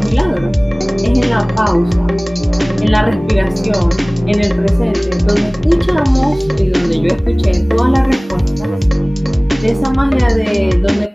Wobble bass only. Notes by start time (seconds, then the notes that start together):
Already playing: F1
0.37 F1
0.54 D#1
1.57 A#1
2.61 D#1
3.30 D#1
4.33 A#1
5.37 D#1
6.06 G1
6.75 F1
7.26 D2
8.30 G1
8.64 G2
8.82 G1
9.51 F1
10.02 D2
10.89 D2